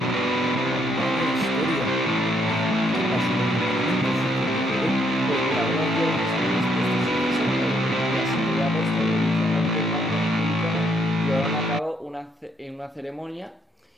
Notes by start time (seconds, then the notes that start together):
Already playing: B2 F#3 D4 F#4 B4
0.11 B3 D4 F#4 B4
0.54 C3 G3 C4 E4 G4 C5
0.76 C4 E4 G4 C5
0.98 C3 G3 C4 E4 G4 C5
1.20 C4 E4 G4 C5
1.41 C3 G3 C4 E4 G4 C5
1.63 C4 E4 G4 C5
1.84 C4 E4 G4 C5
2.06 A2 E3 A3 C#4 E4 A4
2.49 A3 C#4 E4 A4
2.71 A2 E3 A3 C#4 E4 A4
2.93 B2 F#3 B3 D4 F#4 B4
3.15 B2 F#3 B3 D4 F#4 B4
3.36 B3 D4 F#4 B4
3.58 B3 D4 F#4 B4
4.01 C3 G3 C4 E4 G4 C5
4.22 C4 E4 G4 C5
4.45 C3 G3 C4 E4 G4 C5
4.67 C4 E4 G4 C5
4.87 C3 G3 C4 E4 G4 C5
5.09 C4 E4 G4 C5
5.30 C4 E4 G4 C5
5.51 A2 E3 A3 C#4 E4 A4
5.95 A3 C#4 E4 A4
6.16 A2 E3 A3 C#4 E4 A4
6.38 B2 F#3 B3 D4 F#4 B4
6.60 B2 F#3 B3 D4 F#4 B4
6.81 B3 D4 F#4 B4
7.04 B3 D4 F#4 B4
7.47 C3 G3 C4 E4 G4 C5
7.69 C4 E4 G4 C5
7.91 C3 G3 C4 E4 G4 C5
8.12 C4 E4 G4 C5
8.34 A2 E3 A3
9.00 A2 E3 A3
9.65 A2 E3 A3
10.08 A2 E3 A3
10.75 A2 E3 A3
11.41 A2 E3 A3